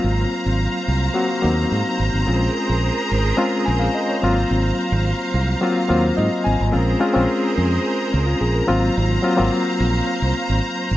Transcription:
Already playing: F#3 A#3 C4 F4 C5 F5 A#5
0.04 G#1
0.46 G#1
0.88 C2
1.14 F#3 A#3 C4 F#4
1.42 D#2 F#3 A#3 B3 D#4
1.50 C4
1.72 G#2
2.00 G#1
2.14 G#1
2.26 A#1 G#3 C4 C#4 F4 G#4 A#4
2.69 A#1
3.11 G#1
3.37 G#3 C4 C#4 F4
3.65 A#1 G#5
3.79 F5
3.95 D#5
4.09 C#5
4.22 G#1 F#3 A#3 C4 F4 F5
4.51 G#1
4.92 G#1
5.34 C2
5.61 F#3 A#3 C4 F4
5.88 D#2 F#3 A#3 C4 F4 C5
6.17 G#2 D#5
6.44 G#1 G#5
6.60 G#1
6.72 A#1 G#3 C4 C#4 F4 G#4 A#4 C5 A#5
7.00 G#3 C4 C#4 F4
7.13 A#1 G#3 C4 C#4 F4
7.58 F2
8.13 C#2 C#4
8.26 F4
8.41 A#1 G#4
8.55 A#4
8.67 G#1 F#3 A#3 C4 F4 C5 F5
8.97 G#1
9.22 F#3 A#3 C4 F4
9.37 G#1 F#3 A#3 C4 F4
9.80 A#1
10.22 C2
10.49 G#1
10.91 G#1

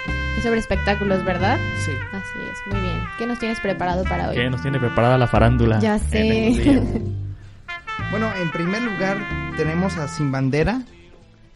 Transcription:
0.05 C2 B2 C3 E3 D4 C5
0.73 D2 B4
1.05 C3 G3 A3 D4 A4
1.14 F4
1.26 B1
1.37 G1 C3 G3 A3 F4 C5
1.72 G1
2.01 A#4
2.06 B4
2.71 A1 A4
3.06 G4
3.40 F4
3.68 D3 F3 C4 E4
3.90 C#2
4.03 D2 E4
4.36 E2 D4
4.67 D3 F3 C4 E4
5.33 C2 C3 E3 B3 D4
6.01 D2
6.31 C3 G3 A3 F4
6.54 B1
6.64 G1 C3 G3 A3 F4
7.00 G1
7.68 F4
7.88 A4
7.99 A1 G4
8.33 B4
8.52 A4
8.66 F4
8.86 G4
8.95 D3 F3 C4 E4
9.19 F4
9.28 D2 D3 F3 C4 E4
9.52 G4
9.64 E2
9.85 F4
9.98 A4
10.60 C2 C3 E3 B3 C#4

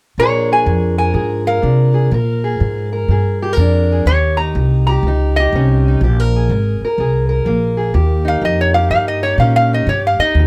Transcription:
0.18 A#2 F3 D4 G#4 C#5
0.22 A#4
0.52 G#4 G#5
0.66 F2 A#2
0.98 A#4 G#5
1.13 G#2 A#2 G#4
1.47 A#4 F5
1.61 A#2 C3 D4
1.94 G#4
2.12 A#2 A#4
2.44 G#4
2.60 G#2 A#2
2.93 A#4
3.08 G2 A#2 G#4
3.42 G4
3.53 A#4
3.57 F2 A#2 D4
3.92 G#4
4.06 D#2 D#3 G4 C#5
4.37 D#4 A#5
4.55 C2 D#3
4.87 G4 A#5
5.03 C#2 D#3
5.08 D#4
5.36 G4 D#5
5.53 C2 D#3 C#4
5.88 D#4
6.01 A#1 A#2 G4
6.20 A#4
6.36 G#4
6.49 G#1 A#2
6.81 A#4, muted upright bass stroke
6.98 C2 A#2 G#4
7.29 A#4
7.45 A#1 A#2 A#3
7.77 G#4
7.94 D#2 D#3 G4
8.25 D#4 F5
8.42 F2 D#3 D#5
8.61 C#5
8.74 G4 F5
8.90 G2 D#3 D#4 F5
9.08 D#5
9.23 G4 C#5
9.38 A#2 D#3 C#4 F5
9.56 F5
9.73 D#4 D#5
9.87 G2 D#3 G4 C#5
10.07 F5
10.19 D#4 D#5, muted upright bass stroke
10.35 D#2
10.39 D#3

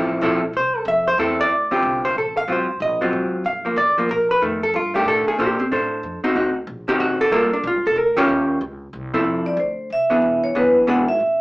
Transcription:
Already playing: A1 F3 C4 E4 A4
0.21 A#1 F3 C4 E4 A4
0.53 C2 C5
0.77 A4
0.85 F2 E5
1.08 C5
1.18 E2 C4 E4 A4
1.41 D5
1.50 D2
1.71 D3 C4 F4 G4
1.82 C2
2.05 C5
2.15 A1 A4
2.37 F5
2.48 G#1 F#3 C4 F4
2.52 C5
2.80 A#1 D#5
3.01 F#3 C4 F4
3.13 G#1
3.45 G1 F5
3.65 F3 A#3
3.76 A1 D5
3.98 F3 A#3
4.09 A#1 A#4
4.31 B4
4.42 F2 D#3 A3
4.63 A4
4.74 G2 F4
4.94 D#3 A3 D4 G4
5.06 A2 A4
5.27 G#4, muted upright bass stroke
5.38 A#2 A#3 D4 G4 A4 C5
5.60 C4
5.72 A2 D4 A4 C5
6.03 F2
6.24 C4 D#4 F#4, muted upright bass stroke
6.35 D2 D3 C4 D#4 F#4
6.67 A#1
6.88 D3 C4 D#4 F#4 G4
6.99 A1 F#4
7.21 A4
7.31 G1 G3 A#3 F4 A4 A#4
7.53 D4
7.64 A#1 F4
7.75 G1
7.86 F1 A4
7.96 D2 A#4
8.16 D#3 C#4 F4 G4 C#5
8.29 D#2
8.61 C#2
8.93 C2
9.14 F3 C4 E4 A4
9.24 F2
9.46 D5
9.57 D2 C5
9.90 C2 E5
10.10 E3 B3 D4 G#4
10.22 E1
10.43 C#5, muted upright bass stroke
10.55 F#1 E3 B3 D4 G#4 B4
10.87 G#1 E3 B3 D4 G#4 F#5
11.08 E5
11.20 A1

